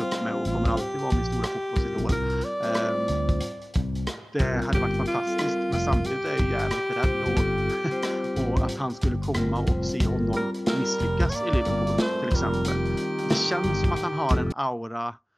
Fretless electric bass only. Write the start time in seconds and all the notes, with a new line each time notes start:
0.45 A1
1.12 A#1
1.98 B1
2.09 C2
3.09 D2
3.76 C2
4.40 C2
4.73 G1
5.72 F1
6.40 G1
7.26 F#1
7.37 G1
8.36 A1
9.04 G1
9.35 G1
9.68 F1
10.01 G1
11.00 F1
11.66 G1
12.32 F1
13.64 G1
14.31 F1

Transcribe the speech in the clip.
upp med och kommer alltid vara min stora fotbollsidol. Ehm, det hade varit fantastiskt men samtidigt är jag jävligt rädd och, och att han skulle komma och se honom misslyckas i Liverpool till exempel. Det känns som att han har en aura